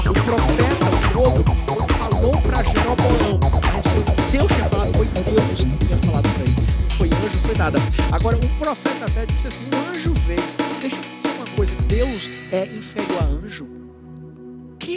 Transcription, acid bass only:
0.06 0.11 G#2 medium
0.16 0.22 G#2 loud
0.27 0.33 F#2 medium
0.38 0.51 C3 medium
0.49 0.55 D#3 medium
0.60 0.66 G#2 medium
0.81 0.87 F#3 medium
0.92 0.98 G#2 medium
1.03 1.09 G#2 loud
1.14 1.20 F#2 medium
1.25 1.37 C3 medium
1.36 1.42 D#3 medium
1.46 1.52 D#2 medium
1.68 1.74 C#3 medium
1.79 1.85 D#2 medium
1.90 1.96 D#2 loud
2.01 2.07 C#2 medium
2.11 2.24 F#2 medium
2.22 2.28 A#2 medium
2.33 2.39 D#2 medium
2.55 2.61 C#3 medium
2.66 2.72 D#2 medium
2.76 2.83 D#2 loud
2.87 2.93 C#2 medium
2.98 3.11 F#2 medium
3.09 3.15 A#2 medium
3.20 3.26 D#2 medium
3.42 3.48 C#3 medium
3.53 3.59 D#2 medium
3.63 3.70 D#2 loud
3.74 3.80 C#2 medium
3.85 3.98 F#2 medium
3.96 4.02 A#2 medium
4.07 4.13 D#2 medium
4.40 4.43 F#2 medium
4.51 4.57 D#2 loud
4.62 4.68 D#2 loud
4.72 4.78 D#2 medium
4.83 4.92 F#2 medium
4.94 5.00 G#2 medium
5.16 5.22 F#3 medium
5.27 5.33 G#2 medium
5.37 5.44 G#2 loud
5.49 5.54 F#2 medium
5.59 5.72 C3 medium
5.70 5.76 D#3 medium
5.81 5.87 G#2 medium
6.03 6.09 F#3 medium
6.14 6.20 G#2 medium
6.25 6.31 G#2 loud
6.36 6.41 F#2 medium
6.46 6.59 C3 medium
6.57 6.63 D#3 medium

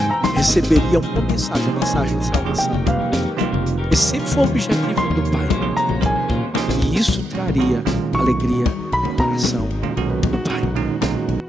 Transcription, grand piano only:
0.11 0.23 A#5 medium
0.24 0.37 C6 medium
0.36 0.44 G5 medium
1.82 2.57 G#5 medium
2.58 2.85 G5 medium
2.88 3.13 F5 medium
4.98 5.73 C6 loud
5.77 6.02 A#5 loud
6.06 6.30 G#5 medium
8.15 8.89 C#6 loud
8.93 9.18 B5 medium
9.20 9.35 A#5 medium

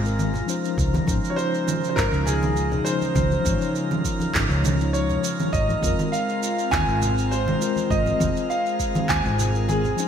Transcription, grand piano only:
0.00 0.44 G#4 medium
1.30 1.37 C#5 medium
1.36 1.86 C5 loud
1.89 1.96 C5 medium
1.96 2.27 A#4 loud
2.26 2.87 G#4 loud
2.85 3.70 C5 medium
4.93 5.55 C#5 medium
5.53 6.14 D#5 loud
6.12 6.73 F5 loud
6.71 7.33 G#5 loud
7.31 7.92 C5 loud
7.90 8.52 D#5 medium
8.50 9.05 F5 loud
9.09 9.71 G#5 loud
9.68 10.07 G#4 medium

